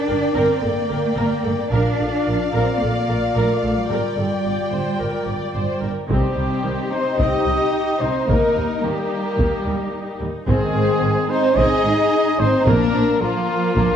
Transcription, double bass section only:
0.08 G1
0.35 G1
0.62 G1
0.90 G1
1.17 G1
1.45 G1
1.71 A#1
1.99 A#1
2.27 A#1
2.54 A#1
2.81 A#1
3.08 A#1
3.35 A#1
3.64 A#1
3.90 G1
4.17 G1
4.45 G1
4.72 G1
5.00 G1
5.27 G1
5.55 G1
5.82 G1
6.10 C2
6.37 C2
6.64 C2
7.18 C2
7.46 C2
8.01 C2
8.29 D#2
8.55 D#2
8.82 D#2
9.37 D#2
9.65 D#2
10.20 D#2
10.48 G#1
10.74 G#1
11.01 G#1
11.56 G#1
11.83 G#1
12.39 G#1
12.66 A#1
12.94 A#1
13.20 A#1
13.76 A#1

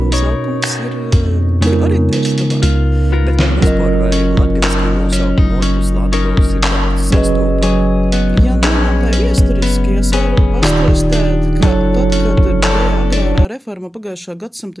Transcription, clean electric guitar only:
Already playing: B3
0.12 D#4 A#4 C#5
1.62 C#3
2.62 F4
3.12 B3 F4 A#4
3.62 F#3 A#4
4.12 C#4
4.62 C#4 D#4 A#4
5.12 C#4
5.38 D#4
5.62 C#4
6.12 C#4 D#4 A#4
6.63 C#4
7.13 F#3
7.63 F#3 G#4
8.12 B3
8.63 B3 C#4 G#4
9.13 C#4
9.62 B3
10.12 B3 C#4 G#4
10.62 D#3
11.12 D4
11.62 F#3 A4
12.12 C#4
12.63 C#4 D4 A4
13.12 D4

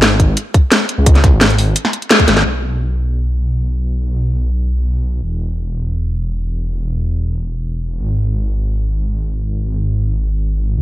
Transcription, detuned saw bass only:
Already playing: G#1
0.98 C#2
1.33 G#1
2.28 G#1
2.45 B1
5.23 E1
8.00 G#1
10.77 C#2

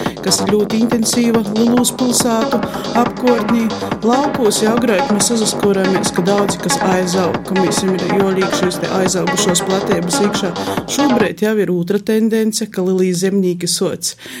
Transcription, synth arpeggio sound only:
1.77 G3
2.41 C#4
2.52 G#3
2.74 G3
2.95 G#3
3.06 G3
3.27 C#4
3.38 G#3
3.49 G3
4.13 C#4
4.24 G#3
4.45 G3
4.67 G#3
4.77 G3
4.99 C#4
5.10 G#3
5.20 G3
5.84 C#4
5.95 G#3
6.17 G3
6.38 G#3
6.49 G3
6.70 C#4
6.81 G#3
6.91 G3
7.56 C#4
7.67 G#3
7.88 G3
8.09 G#3
8.20 G3
8.41 G3
8.52 D4
8.63 G3
9.27 C#4
9.38 G#3
9.49 G#3
9.59 G3
9.91 G3
10.13 C#4
10.24 G#3
10.34 G3
10.99 C#4
11.09 G#3
11.20 G#3

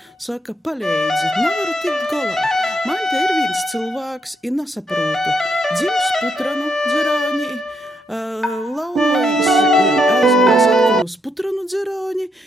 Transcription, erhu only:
0.83 D5
1.10 F#5
1.35 E5
1.87 D5
2.12 E5
2.37 F#5
2.43 A5
2.51 F#5
2.63 E5
2.89 F#5
4.89 D5
5.14 F#5
5.40 E5
5.64 D5
5.88 F#5
6.14 E5
6.41 D5
8.98 D5
9.15 F#5
9.24 E5
9.48 F#5
9.73 E5
9.98 D5
10.23 B4
10.48 A4
10.72 B4
10.99 A4

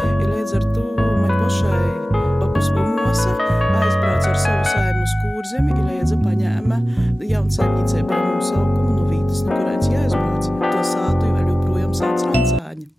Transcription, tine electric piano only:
Already playing: C#5
0.02 G#3 B3 E4
0.98 G#3 B3 E4 C#5
1.29 B4
1.72 A#4
2.14 G#4
2.55 A3 C#4 D#4 C#5
2.77 A4
2.97 C#5
3.18 B4
3.39 D#5
3.61 C#5
3.82 D#5
4.03 E5
4.24 F#5
4.45 G#5
4.66 F#5
5.69 A#3 C4 F#4
7.58 F#3 A#3 C4 G#4
8.09 F#3 A#3 C4 G#4
9.48 F#3 A#3 C4 D#4
10.11 F3 B3 D4 G4
10.61 F3 B3 D4 G4
12.00 F3 B3 D4 F4

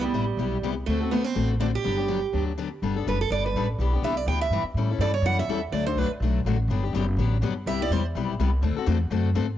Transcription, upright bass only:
0.13 A1
0.37 B1
0.62 C2
0.87 D2
1.35 A1
1.86 G1
2.33 D2
2.82 G1
3.07 F#1
3.30 G1
3.54 A1
3.78 B1
4.02 C2
4.26 D2
4.50 G2
4.63 muted upright bass stroke
4.74 A2
4.99 G2
5.22 F#2
5.48 E2
5.72 D2
5.95 C2
6.10 muted upright bass stroke
6.20 B1
6.45 A1
6.68 G1
6.93 F#1
7.17 A1
7.41 G1
7.66 C2
7.90 E2
8.15 B1
8.39 C2
8.62 D2
8.76 muted upright bass stroke
8.87 E2
9.10 F#2
9.35 G#2

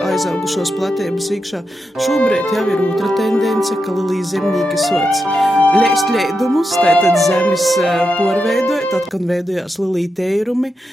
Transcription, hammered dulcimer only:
Already playing: D3
1.95 C3
3.01 G3
3.34 D4
4.36 D3
5.24 G3
5.55 D4
5.86 G4
6.15 A4
6.71 F3
7.87 F3

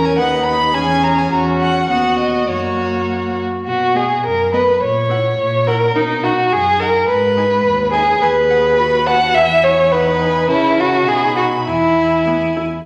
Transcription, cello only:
Already playing: E2
0.17 D#2
0.74 E2
1.32 E2
1.90 D#2
2.48 F#2
3.66 B2
4.23 F#2
4.81 A#2
5.38 A#2
5.95 B2
6.52 F#2
7.08 G#2
7.65 D#2
8.22 D#2
9.35 E2
10.49 C#3
11.07 B2
11.66 E2

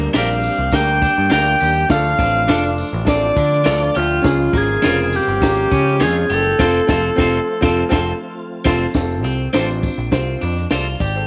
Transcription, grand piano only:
Already playing: G2
0.13 D4 G4 A#4
0.72 D4 G4 A#4
1.31 D4 G4 A#4
1.89 D3 D4 F4 A4
2.47 D4 F4 A4
3.05 D4 F4 A4
3.63 D4 F4 A4
4.22 C#3 C#4 F4 G#4
4.82 C#3 F4 A#4
5.40 C#4 F4 G4
6.00 C#4 F4 G#4
6.58 C4 F4 A4
6.87 C4 F4 A4
7.16 C4 F4
7.61 C4 F4 A4
7.89 C4 F4 A4
8.65 C4 F4 A4
8.94 C4 F4 A4
9.53 C4 F4 C5
10.11 C4 F4 C5
10.72 D5 F5
11.00 D5
11.16 A4 C5

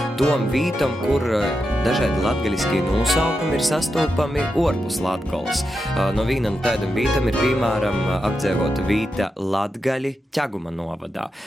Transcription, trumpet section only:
0.20 A#4 C5 C#5 D#5
1.40 G#4 B4 D#5 F5
1.89 G#4 A#4 D5 G#5
2.59 F#4 C#5 D#5 F5
3.07 F#4 C#5 D#5 G#5
3.95 B4 C#5 D#5 F5
4.37 B4 C#5 D#5 F5
5.45 A#4 C#5 F5 F#5
5.74 A#4 C5 D#5 G5
6.62 A4 D#5 F5 F#5
7.03 A#4 C5 C#5 G#5
7.33 A#4 C5 C#5 D#5

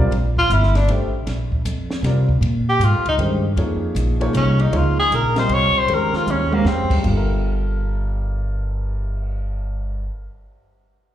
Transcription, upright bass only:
Already playing: B1
0.11 A#1
0.50 G1
0.88 A1
1.27 A#1
1.65 F2
2.02 C3
2.41 A#2
2.79 G#2
2.92 F2
3.05 C#2
3.18 G2
3.56 F2
3.95 A#1
4.33 C2
4.72 C#2
5.11 A#1
5.49 C2
5.75 muted upright bass stroke
5.88 F2
6.13 muted upright bass stroke
6.26 D#2
6.64 F2
7.04 G1

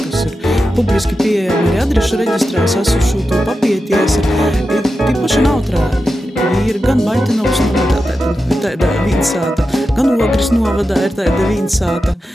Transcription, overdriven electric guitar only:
0.44 A#3 E4 A#4
1.49 A#3 E4 G#4
2.57 A#3 E4 A#4
2.87 A#3 E4 A#4
3.92 A3 D#4 G#4
4.23 A3 D#4 G#4
5.31 A3 D#4 A4
6.36 C4 F#4 B4
7.44 C4 F#4 C5
7.74 C4 F#4 C5
8.80 C#4 E4 B4
9.11 C#4 E4 B4
10.20 C#4 E4 C#5
11.26 C#4 E4 B4

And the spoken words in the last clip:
kas ir publiski pieejami arī adrešu reģistrās, esu šo tū papietiesa, tie paši nav trāni. Jī ir gan Baļtinovas novadā tāda, tāda vincāta, gan Ogris novadā ir tāda vincāta.